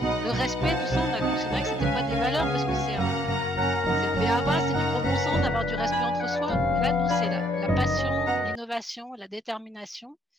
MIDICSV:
0, 0, Header, 1, 11, 480
1, 0, Start_track
1, 0, Key_signature, 6, "major"
1, 0, Tempo, 589391
1, 501, Time_signature, 4, 2, 24, 8
1, 6966, End_track
2, 0, Start_track
2, 0, Title_t, "Flute section"
2, 0, Program_c, 0, 73
2, 14, Note_on_c, 0, 83, 44
2, 102, Note_off_c, 0, 83, 0
2, 987, Note_on_c, 0, 81, 47
2, 1073, Note_off_c, 0, 81, 0
2, 1940, Note_on_c, 0, 80, 49
2, 2027, Note_off_c, 0, 80, 0
2, 2910, Note_on_c, 0, 82, 53
2, 2996, Note_off_c, 0, 82, 0
2, 3864, Note_on_c, 0, 82, 51
2, 3950, Note_off_c, 0, 82, 0
2, 4816, Note_on_c, 0, 83, 57
2, 4902, Note_off_c, 0, 83, 0
2, 5780, Note_on_c, 0, 83, 53
2, 5867, Note_off_c, 0, 83, 0
2, 6742, Note_on_c, 0, 82, 56
2, 6827, Note_off_c, 0, 82, 0
2, 6966, End_track
3, 0, Start_track
3, 0, Title_t, "Violin section"
3, 0, Program_c, 1, 48
3, 23, Note_on_c, 1, 78, 49
3, 250, Note_off_c, 1, 78, 0
3, 259, Note_on_c, 1, 78, 47
3, 496, Note_off_c, 1, 78, 0
3, 501, Note_on_c, 1, 81, 47
3, 730, Note_off_c, 1, 81, 0
3, 740, Note_on_c, 1, 81, 46
3, 977, Note_off_c, 1, 81, 0
3, 990, Note_on_c, 1, 81, 46
3, 1217, Note_off_c, 1, 81, 0
3, 1227, Note_on_c, 1, 81, 46
3, 1461, Note_off_c, 1, 81, 0
3, 1467, Note_on_c, 1, 80, 50
3, 1701, Note_off_c, 1, 80, 0
3, 1717, Note_on_c, 1, 80, 51
3, 1943, Note_off_c, 1, 80, 0
3, 1953, Note_on_c, 1, 80, 47
3, 2184, Note_off_c, 1, 80, 0
3, 2199, Note_on_c, 1, 80, 49
3, 2427, Note_on_c, 1, 82, 52
3, 2428, Note_off_c, 1, 80, 0
3, 2655, Note_off_c, 1, 82, 0
3, 2665, Note_on_c, 1, 82, 52
3, 2894, Note_off_c, 1, 82, 0
3, 2904, Note_on_c, 1, 82, 51
3, 3134, Note_off_c, 1, 82, 0
3, 3144, Note_on_c, 1, 82, 51
3, 3374, Note_off_c, 1, 82, 0
3, 3384, Note_on_c, 1, 82, 54
3, 3612, Note_off_c, 1, 82, 0
3, 3621, Note_on_c, 1, 82, 51
3, 3854, Note_off_c, 1, 82, 0
3, 3863, Note_on_c, 1, 82, 54
3, 4095, Note_off_c, 1, 82, 0
3, 4105, Note_on_c, 1, 82, 51
3, 4339, Note_off_c, 1, 82, 0
3, 4825, Note_on_c, 1, 83, 52
3, 4890, Note_off_c, 1, 83, 0
3, 5781, Note_on_c, 1, 83, 51
3, 5846, Note_off_c, 1, 83, 0
3, 6733, Note_on_c, 1, 82, 47
3, 6798, Note_off_c, 1, 82, 0
3, 6966, End_track
4, 0, Start_track
4, 0, Title_t, "Oboe"
4, 0, Program_c, 2, 68
4, 29, Note_on_c, 2, 75, 45
4, 159, Note_off_c, 2, 75, 0
4, 990, Note_on_c, 2, 75, 48
4, 1120, Note_off_c, 2, 75, 0
4, 1950, Note_on_c, 2, 77, 45
4, 2080, Note_off_c, 2, 77, 0
4, 2910, Note_on_c, 2, 78, 50
4, 3041, Note_off_c, 2, 78, 0
4, 3859, Note_on_c, 2, 78, 50
4, 3989, Note_off_c, 2, 78, 0
4, 4819, Note_on_c, 2, 80, 52
4, 4950, Note_off_c, 2, 80, 0
4, 5769, Note_on_c, 2, 80, 47
4, 5899, Note_off_c, 2, 80, 0
4, 6731, Note_on_c, 2, 78, 54
4, 6862, Note_off_c, 2, 78, 0
4, 6966, End_track
5, 0, Start_track
5, 0, Title_t, "Violin section"
5, 0, Program_c, 3, 48
5, 21, Note_on_c, 3, 75, 48
5, 241, Note_off_c, 3, 75, 0
5, 250, Note_on_c, 3, 75, 48
5, 491, Note_off_c, 3, 75, 0
5, 494, Note_on_c, 3, 78, 54
5, 732, Note_off_c, 3, 78, 0
5, 741, Note_on_c, 3, 78, 50
5, 972, Note_off_c, 3, 78, 0
5, 982, Note_on_c, 3, 78, 49
5, 1202, Note_off_c, 3, 78, 0
5, 1211, Note_on_c, 3, 78, 50
5, 1453, Note_off_c, 3, 78, 0
5, 1456, Note_on_c, 3, 77, 53
5, 1688, Note_off_c, 3, 77, 0
5, 1698, Note_on_c, 3, 77, 52
5, 1930, Note_off_c, 3, 77, 0
5, 1940, Note_on_c, 3, 77, 49
5, 2178, Note_off_c, 3, 77, 0
5, 2189, Note_on_c, 3, 77, 52
5, 2423, Note_off_c, 3, 77, 0
5, 2436, Note_on_c, 3, 78, 62
5, 2661, Note_off_c, 3, 78, 0
5, 2670, Note_on_c, 3, 78, 49
5, 2901, Note_off_c, 3, 78, 0
5, 2911, Note_on_c, 3, 78, 54
5, 3137, Note_off_c, 3, 78, 0
5, 3147, Note_on_c, 3, 78, 51
5, 3377, Note_off_c, 3, 78, 0
5, 3387, Note_on_c, 3, 78, 57
5, 3610, Note_off_c, 3, 78, 0
5, 3620, Note_on_c, 3, 78, 53
5, 3852, Note_off_c, 3, 78, 0
5, 3861, Note_on_c, 3, 78, 50
5, 4094, Note_off_c, 3, 78, 0
5, 4104, Note_on_c, 3, 78, 55
5, 4339, Note_off_c, 3, 78, 0
5, 4820, Note_on_c, 3, 80, 53
5, 4886, Note_off_c, 3, 80, 0
5, 5792, Note_on_c, 3, 80, 52
5, 5857, Note_off_c, 3, 80, 0
5, 6745, Note_on_c, 3, 78, 52
5, 6810, Note_off_c, 3, 78, 0
5, 6966, End_track
6, 0, Start_track
6, 0, Title_t, "Clarinet"
6, 0, Program_c, 4, 71
6, 0, Note_on_c, 4, 68, 71
6, 225, Note_off_c, 4, 68, 0
6, 511, Note_on_c, 4, 72, 79
6, 1196, Note_off_c, 4, 72, 0
6, 1230, Note_on_c, 4, 73, 62
6, 1344, Note_off_c, 4, 73, 0
6, 1352, Note_on_c, 4, 69, 62
6, 1405, Note_off_c, 4, 69, 0
6, 1475, Note_on_c, 4, 71, 71
6, 1581, Note_off_c, 4, 71, 0
6, 1709, Note_on_c, 4, 70, 64
6, 1936, Note_on_c, 4, 68, 69
6, 1948, Note_off_c, 4, 70, 0
6, 2176, Note_off_c, 4, 68, 0
6, 2181, Note_on_c, 4, 66, 64
6, 2290, Note_off_c, 4, 66, 0
6, 2430, Note_on_c, 4, 70, 86
6, 4074, Note_off_c, 4, 70, 0
6, 4101, Note_on_c, 4, 71, 90
6, 4688, Note_off_c, 4, 71, 0
6, 4705, Note_on_c, 4, 80, 89
6, 5054, Note_on_c, 4, 78, 80
6, 5066, Note_off_c, 4, 80, 0
6, 5165, Note_off_c, 4, 78, 0
6, 5170, Note_on_c, 4, 74, 73
6, 5226, Note_off_c, 4, 74, 0
6, 5295, Note_on_c, 4, 77, 95
6, 5902, Note_on_c, 4, 73, 82
6, 5914, Note_off_c, 4, 77, 0
6, 6011, Note_off_c, 4, 73, 0
6, 6016, Note_on_c, 4, 74, 81
6, 6070, Note_off_c, 4, 74, 0
6, 6134, Note_on_c, 4, 73, 82
6, 6254, Note_off_c, 4, 73, 0
6, 6260, Note_on_c, 4, 75, 93
6, 6964, Note_off_c, 4, 75, 0
6, 6966, End_track
7, 0, Start_track
7, 0, Title_t, "Bassoon"
7, 0, Program_c, 5, 70
7, 26, Note_on_c, 5, 63, 59
7, 495, Note_off_c, 5, 63, 0
7, 510, Note_on_c, 5, 65, 63
7, 616, Note_off_c, 5, 65, 0
7, 742, Note_on_c, 5, 63, 61
7, 1467, Note_on_c, 5, 61, 51
7, 1479, Note_off_c, 5, 63, 0
7, 1937, Note_off_c, 5, 61, 0
7, 1942, Note_on_c, 5, 59, 58
7, 2414, Note_off_c, 5, 59, 0
7, 2428, Note_on_c, 5, 58, 66
7, 2734, Note_off_c, 5, 58, 0
7, 2911, Note_on_c, 5, 61, 62
7, 3133, Note_off_c, 5, 61, 0
7, 3146, Note_on_c, 5, 63, 63
7, 3381, Note_off_c, 5, 63, 0
7, 3390, Note_on_c, 5, 61, 60
7, 3857, Note_off_c, 5, 61, 0
7, 3871, Note_on_c, 5, 63, 64
7, 4113, Note_on_c, 5, 61, 66
7, 4126, Note_off_c, 5, 63, 0
7, 4348, Note_off_c, 5, 61, 0
7, 4353, Note_on_c, 5, 62, 71
7, 4458, Note_off_c, 5, 62, 0
7, 4588, Note_on_c, 5, 62, 67
7, 5294, Note_on_c, 5, 61, 59
7, 5306, Note_off_c, 5, 62, 0
7, 5536, Note_off_c, 5, 61, 0
7, 5540, Note_on_c, 5, 59, 68
7, 5774, Note_off_c, 5, 59, 0
7, 5782, Note_on_c, 5, 62, 66
7, 6262, Note_on_c, 5, 63, 73
7, 6275, Note_off_c, 5, 62, 0
7, 6499, Note_on_c, 5, 61, 62
7, 6512, Note_off_c, 5, 63, 0
7, 6738, Note_off_c, 5, 61, 0
7, 6744, Note_on_c, 5, 59, 61
7, 6850, Note_off_c, 5, 59, 0
7, 6966, End_track
8, 0, Start_track
8, 0, Title_t, "Harp"
8, 0, Program_c, 6, 46
8, 0, Note_on_c, 6, 47, 53
8, 0, Note_on_c, 6, 54, 40
8, 0, Note_on_c, 6, 59, 39
8, 0, Note_on_c, 6, 71, 44
8, 26, Note_on_c, 6, 66, 43
8, 258, Note_off_c, 6, 71, 0
8, 268, Note_on_c, 6, 71, 45
8, 506, Note_on_c, 6, 48, 50
8, 523, Note_off_c, 6, 59, 0
8, 524, Note_off_c, 6, 47, 0
8, 524, Note_off_c, 6, 71, 0
8, 745, Note_on_c, 6, 57, 41
8, 977, Note_off_c, 6, 66, 0
8, 986, Note_on_c, 6, 66, 41
8, 1224, Note_on_c, 6, 69, 42
8, 1465, Note_on_c, 6, 49, 56
8, 1483, Note_off_c, 6, 69, 0
8, 1484, Note_off_c, 6, 57, 0
8, 1485, Note_off_c, 6, 66, 0
8, 1486, Note_off_c, 6, 48, 0
8, 1486, Note_off_c, 6, 54, 0
8, 1707, Note_on_c, 6, 61, 42
8, 1947, Note_on_c, 6, 68, 50
8, 2185, Note_on_c, 6, 73, 49
8, 2423, Note_on_c, 6, 42, 53
8, 2445, Note_off_c, 6, 49, 0
8, 2446, Note_off_c, 6, 68, 0
8, 2666, Note_on_c, 6, 58, 47
8, 2907, Note_on_c, 6, 66, 42
8, 3149, Note_on_c, 6, 70, 50
8, 3387, Note_on_c, 6, 49, 51
8, 3618, Note_off_c, 6, 58, 0
8, 3628, Note_on_c, 6, 58, 49
8, 3854, Note_off_c, 6, 66, 0
8, 3864, Note_on_c, 6, 66, 50
8, 4095, Note_off_c, 6, 70, 0
8, 4105, Note_on_c, 6, 70, 51
8, 4343, Note_on_c, 6, 41, 59
8, 4362, Note_off_c, 6, 42, 0
8, 4362, Note_off_c, 6, 66, 0
8, 4363, Note_off_c, 6, 49, 0
8, 4363, Note_off_c, 6, 70, 0
8, 4363, Note_off_c, 6, 73, 0
8, 4364, Note_off_c, 6, 58, 0
8, 4364, Note_off_c, 6, 61, 0
8, 4582, Note_on_c, 6, 59, 45
8, 4825, Note_on_c, 6, 68, 51
8, 5063, Note_on_c, 6, 71, 49
8, 5305, Note_on_c, 6, 53, 51
8, 5529, Note_off_c, 6, 59, 0
8, 5539, Note_on_c, 6, 59, 43
8, 5769, Note_off_c, 6, 68, 0
8, 5779, Note_on_c, 6, 68, 53
8, 6013, Note_off_c, 6, 71, 0
8, 6022, Note_on_c, 6, 71, 48
8, 6259, Note_on_c, 6, 42, 56
8, 6277, Note_off_c, 6, 41, 0
8, 6278, Note_off_c, 6, 59, 0
8, 6278, Note_off_c, 6, 68, 0
8, 6280, Note_off_c, 6, 53, 0
8, 6280, Note_off_c, 6, 71, 0
8, 6502, Note_on_c, 6, 58, 43
8, 6734, Note_on_c, 6, 66, 46
8, 6966, Note_off_c, 6, 42, 0
8, 6966, Note_off_c, 6, 58, 0
8, 6966, Note_off_c, 6, 66, 0
8, 6966, End_track
9, 0, Start_track
9, 0, Title_t, "Viola section"
9, 0, Program_c, 7, 48
9, 20, Note_on_c, 7, 63, 52
9, 245, Note_off_c, 7, 63, 0
9, 255, Note_on_c, 7, 63, 46
9, 488, Note_off_c, 7, 63, 0
9, 498, Note_on_c, 7, 63, 52
9, 731, Note_off_c, 7, 63, 0
9, 740, Note_on_c, 7, 63, 49
9, 972, Note_off_c, 7, 63, 0
9, 982, Note_on_c, 7, 63, 53
9, 1214, Note_off_c, 7, 63, 0
9, 1224, Note_on_c, 7, 63, 55
9, 1459, Note_off_c, 7, 63, 0
9, 1462, Note_on_c, 7, 61, 52
9, 1694, Note_off_c, 7, 61, 0
9, 1704, Note_on_c, 7, 61, 50
9, 1935, Note_off_c, 7, 61, 0
9, 1945, Note_on_c, 7, 61, 54
9, 2175, Note_off_c, 7, 61, 0
9, 2185, Note_on_c, 7, 61, 44
9, 2419, Note_off_c, 7, 61, 0
9, 2429, Note_on_c, 7, 61, 59
9, 2653, Note_off_c, 7, 61, 0
9, 2663, Note_on_c, 7, 61, 53
9, 2888, Note_off_c, 7, 61, 0
9, 2898, Note_on_c, 7, 61, 53
9, 3125, Note_off_c, 7, 61, 0
9, 3135, Note_on_c, 7, 61, 56
9, 3366, Note_off_c, 7, 61, 0
9, 3375, Note_on_c, 7, 61, 52
9, 3608, Note_off_c, 7, 61, 0
9, 3618, Note_on_c, 7, 61, 59
9, 3845, Note_off_c, 7, 61, 0
9, 3854, Note_on_c, 7, 61, 59
9, 4078, Note_off_c, 7, 61, 0
9, 4088, Note_on_c, 7, 61, 49
9, 4331, Note_off_c, 7, 61, 0
9, 4812, Note_on_c, 7, 62, 52
9, 4877, Note_off_c, 7, 62, 0
9, 5779, Note_on_c, 7, 62, 57
9, 5844, Note_off_c, 7, 62, 0
9, 6738, Note_on_c, 7, 61, 49
9, 6803, Note_off_c, 7, 61, 0
9, 6966, End_track
10, 0, Start_track
10, 0, Title_t, "Cello section"
10, 0, Program_c, 8, 48
10, 18, Note_on_c, 8, 47, 53
10, 83, Note_off_c, 8, 47, 0
10, 255, Note_on_c, 8, 47, 54
10, 320, Note_off_c, 8, 47, 0
10, 495, Note_on_c, 8, 48, 59
10, 561, Note_off_c, 8, 48, 0
10, 748, Note_on_c, 8, 48, 55
10, 813, Note_off_c, 8, 48, 0
10, 981, Note_on_c, 8, 48, 63
10, 1046, Note_off_c, 8, 48, 0
10, 1223, Note_on_c, 8, 48, 53
10, 1288, Note_off_c, 8, 48, 0
10, 1465, Note_on_c, 8, 49, 62
10, 1530, Note_off_c, 8, 49, 0
10, 1708, Note_on_c, 8, 49, 53
10, 1773, Note_off_c, 8, 49, 0
10, 1948, Note_on_c, 8, 49, 52
10, 2013, Note_off_c, 8, 49, 0
10, 2182, Note_on_c, 8, 49, 60
10, 2247, Note_off_c, 8, 49, 0
10, 2430, Note_on_c, 8, 42, 61
10, 2495, Note_off_c, 8, 42, 0
10, 2666, Note_on_c, 8, 42, 58
10, 2731, Note_off_c, 8, 42, 0
10, 2908, Note_on_c, 8, 42, 60
10, 2974, Note_off_c, 8, 42, 0
10, 3152, Note_on_c, 8, 42, 60
10, 3218, Note_off_c, 8, 42, 0
10, 3387, Note_on_c, 8, 42, 63
10, 3452, Note_off_c, 8, 42, 0
10, 3626, Note_on_c, 8, 42, 60
10, 3691, Note_off_c, 8, 42, 0
10, 3869, Note_on_c, 8, 42, 58
10, 3934, Note_off_c, 8, 42, 0
10, 4106, Note_on_c, 8, 42, 58
10, 4171, Note_off_c, 8, 42, 0
10, 4342, Note_on_c, 8, 41, 72
10, 4720, Note_off_c, 8, 41, 0
10, 5301, Note_on_c, 8, 41, 73
10, 5679, Note_off_c, 8, 41, 0
10, 6263, Note_on_c, 8, 42, 74
10, 6640, Note_off_c, 8, 42, 0
10, 6966, End_track
11, 0, Start_track
11, 0, Title_t, "Double bass section"
11, 0, Program_c, 10, 48
11, 24, Note_on_c, 10, 35, 51
11, 89, Note_off_c, 10, 35, 0
11, 263, Note_on_c, 10, 35, 49
11, 328, Note_off_c, 10, 35, 0
11, 508, Note_on_c, 10, 36, 54
11, 574, Note_off_c, 10, 36, 0
11, 746, Note_on_c, 10, 36, 54
11, 811, Note_off_c, 10, 36, 0
11, 986, Note_on_c, 10, 36, 51
11, 1051, Note_off_c, 10, 36, 0
11, 1233, Note_on_c, 10, 36, 50
11, 1298, Note_off_c, 10, 36, 0
11, 1473, Note_on_c, 10, 37, 57
11, 1538, Note_off_c, 10, 37, 0
11, 1707, Note_on_c, 10, 37, 53
11, 1772, Note_off_c, 10, 37, 0
11, 1947, Note_on_c, 10, 37, 54
11, 2012, Note_off_c, 10, 37, 0
11, 2188, Note_on_c, 10, 37, 53
11, 2253, Note_off_c, 10, 37, 0
11, 2428, Note_on_c, 10, 30, 59
11, 2493, Note_off_c, 10, 30, 0
11, 2664, Note_on_c, 10, 30, 57
11, 2729, Note_off_c, 10, 30, 0
11, 2910, Note_on_c, 10, 30, 51
11, 2975, Note_off_c, 10, 30, 0
11, 3144, Note_on_c, 10, 30, 48
11, 3209, Note_off_c, 10, 30, 0
11, 3386, Note_on_c, 10, 30, 65
11, 3451, Note_off_c, 10, 30, 0
11, 3626, Note_on_c, 10, 30, 60
11, 3692, Note_off_c, 10, 30, 0
11, 3868, Note_on_c, 10, 30, 53
11, 3933, Note_off_c, 10, 30, 0
11, 4104, Note_on_c, 10, 30, 60
11, 4170, Note_off_c, 10, 30, 0
11, 4343, Note_on_c, 10, 29, 78
11, 4721, Note_off_c, 10, 29, 0
11, 5299, Note_on_c, 10, 29, 73
11, 5678, Note_off_c, 10, 29, 0
11, 6263, Note_on_c, 10, 30, 71
11, 6640, Note_off_c, 10, 30, 0
11, 6966, End_track
0, 0, End_of_file